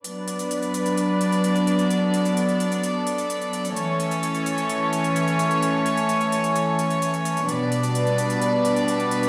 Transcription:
<<
  \new Staff \with { instrumentName = "String section" } { \time 4/4 \key b \minor \tempo 4 = 129 << { <fis b d' d''>1~ | <fis b d' d''>1 | <e a cis' cis''>1~ | <e a cis' cis''>1 |
<b, g b d' d''>1 | } \\ { b'1 | a'1~ | a'1~ | a'1 |
b'1 | } >> }
  \new DrumStaff \with { instrumentName = "Drums" } \drummode { \time 4/4 hh8 hh16 hh16 hh16 hh16 hh16 hh16 hh8 hh16 hh16 hh16 hh16 hh16 hh16 | hh8 hh16 hh16 hh16 hh16 hh16 hh16 hh8 hh16 hh16 hh16 hh16 hh16 hh16 | hh8 hh16 hh16 hh16 hh16 hh16 hh16 hh8 hh16 hh16 hh16 hh16 hh16 hh16 | hh8 hh16 hh16 hh16 hh16 hh16 hh16 hh8 hh16 hh16 hh16 hh16 hh16 hh16 |
hh8 hh16 hh16 hh16 hh16 hh16 hh16 hh8 hh16 hh16 hh16 hh16 hh16 hh16 | }
>>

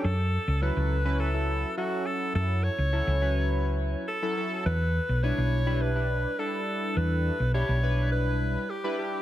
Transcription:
<<
  \new Staff \with { instrumentName = "Alto saxophone" } { \time 4/4 \key fis \phrygian \tempo 4 = 104 a'4 b'4 a'4 fis'8 a'8 | a'8 cis''2 r8 a'4 | b'4 cis''4 b'4 a'4 | b'4 cis''4 b'4 g'4 | }
  \new Staff \with { instrumentName = "Analog polysynth" } { \time 4/4 \key fis \phrygian r4 <fis cis' e' a'>8 r16 <fis cis' e' b'>8 <fis cis' e' a'>8 r16 <fis cis' e' a'>4~ | <fis cis' e' a'>8 r8 <fis cis' e' a'>8 <fis cis' e' b'>4. r16 <fis cis' e' a'>16 <fis cis' e' a'>8 | r4 <g d' e' b'>8 r16 <g d' e' b'>8 <g d' e' b'>8 r16 <g d' e' a'>4~ | <g d' e' a'>8 r8 <g d' e' g'>8 <g d' e' b'>4. r16 <g d' e' b'>16 <g d' e' g'>8 | }
  \new Staff \with { instrumentName = "Fingered electric bass" } { \clef bass \time 4/4 \key fis \phrygian fis,8. cis,8 cis,2 r8. | fis,8. cis,8 cis,2 r8. | e,8. b,,8 b,,2 r8. | e,8. b,,8 b,,2 r8. | }
>>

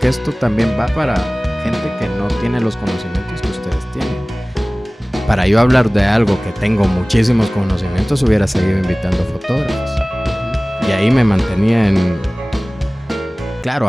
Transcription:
<<
  \new Staff \with { instrumentName = "Alto saxophone" } { \time 4/4 \key b \major \tempo 4 = 106 b'8 cis''8 dis''8 dis''2 b'8 | gis'8 fis'2. r8 | r1 | r2. bis'8 cis''8~ |
cis''8 dis''8 e''8 e''2 cis''8 | ais'8 gis'2 r8 ais'16. ais'32 b'8 | }
  \new Staff \with { instrumentName = "Clean electric guitar" } { \time 4/4 \key b \major r4 <dis' fis' b'>16 r8 <dis' fis' b'>16 r4 <dis' fis' b'>16 r16 <dis' fis' b'>16 r16 | r4 <dis' fis' b'>16 r8 <dis' fis' b'>16 r4 <dis' fis' b'>16 r16 <dis' fis' b'>16 r16 | r4 <dis' fis' bis'>16 r8 <dis' fis' bis'>16 r4 <dis' fis' bis'>16 r8. | r4 <dis' fis' bis'>16 r8 <dis' fis' bis'>16 r4 <dis' fis' bis'>16 r16 <dis' fis' bis'>16 r16 |
r4 <e' gis' cis''>16 r8 <e' gis' cis''>16 r4 <e' gis' cis''>16 r16 <e' gis' cis''>16 r16 | r4 <e' gis' cis''>16 r8 <e' gis' cis''>16 r4 <e' gis' cis''>16 r16 <e' gis' cis''>16 r16 | }
  \new Staff \with { instrumentName = "Saxophone section" } { \time 4/4 \key b \major <fis dis' b'>1~ | <fis dis' b'>2.~ <fis dis' b'>8 r8 | r2 <gis fis' bis'>2~ | <gis fis' bis'>2.~ <gis fis' bis'>8 r8 |
r2 <gis e' cis''>2~ | <gis e' cis''>2.~ <gis e' cis''>8 r8 | }
  \new Staff \with { instrumentName = "Reed electric piano" } { \time 4/4 \key b \major <fis b dis' fis' b'>8 r8 <fis b dis' fis' b'>8 r8 <fis b dis' fis' b'>8 r8 <fis b dis' fis' gis'>8 r8 | <fis b dis' fis' b'>8 r8 <fis b dis' fis' b'>8 r8 <fis b dis' fis' b'>8 r8 <fis b dis' fis' b'>8 r8 | <gis bis dis' fis' gis'>8 r8 <gis bis dis' fis' gis'>8 r8 <gis bis dis' fis' gis'>8 r8 <gis bis dis' fis' ais'>8 r8 | <gis bis dis' fis' gis'>8 r8 <gis bis dis' fis' ais'>8 r8 <gis bis dis' fis' ais'>8 r8 <gis bis dis' fis' ais'>8 r8 |
<gis cis' e' gis' cis''>8 r8 <gis cis' e' gis' cis''>8 r8 <gis cis' e' gis' cis''>8 r8 <gis cis' e' gis' cis''>8 r8 | <gis cis' e' gis' ais'>8 r8 <gis cis' e' gis' b'>8 r8 <gis cis' e' gis' cis''>8 r8 <gis cis' e' gis' cis''>8 r8 | }
  \new Staff \with { instrumentName = "Fingered electric bass" } { \clef bass \time 4/4 \key b \major b,,8 r16 b,,16 cis,8. b,,8. dis,4 ais,,8 | b,,8 r16 b,,16 r8 ais,,8 r8 b,,8 cis,8 ais,,8 | b,,8 r16 b,,16 bis,,8. gis,,8. bis,,4 ais,,8 | b,,8 r16 b,,16 r8 ais,,8 bis,,8 cis,8 dis,8 ais,,8 |
b,,8 r16 b,,16 cis,8. b,,8. cis,4 ais,,8 | b,,8 r16 b,,16 r8 ais,,8 b,,8 cis,8 dis,8 ais,,8 | }
  \new DrumStaff \with { instrumentName = "Drums" } \drummode { \time 4/4 <cymc bd sn>8 cymr8 <cymr sn>8 <bd cymr>8 <bd cymr sn>8 <bd cymr>8 <cymr sn>8 cymr8 | <bd cymr sn>8 cymr8 <cymr sn>8 <bd cymr>8 <bd cymr sn>8 <bd cymr>8 <cymr sn>8 cymr8 | <bd cymr sn>8 cymr16 sn16 <cymr sn>8 <bd cymr>8 <bd cymr sn>8 <bd cymr>8 <cymr sn>8 cymr8 | <bd cymr sn>8 <bd cymr>16 sn16 <cymr sn>8 <bd cymr>8 <bd cymr sn>8 <bd cymr>8 <cymr sn>8 cymr8 |
<bd cymr sn>8 cymr16 sn16 <cymr sn>8 <bd cymr>8 <bd cymr sn>8 <bd cymr>8 <cymr sn>8 cymr8 | <bd cymr sn>8 cymr16 sn16 <cymr sn>8 <bd cymr>8 <bd cymr sn>8 <bd cymr>8 <cymr sn>8 cymr8 | }
>>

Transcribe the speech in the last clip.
que esto también va para gente que no tiene los conocimientos que ustedes tienen. Para yo hablar de algo que tengo muchísimos conocimientos, hubiera seguido invitando fotógrafos. Y ahí me mantenía en... Claro,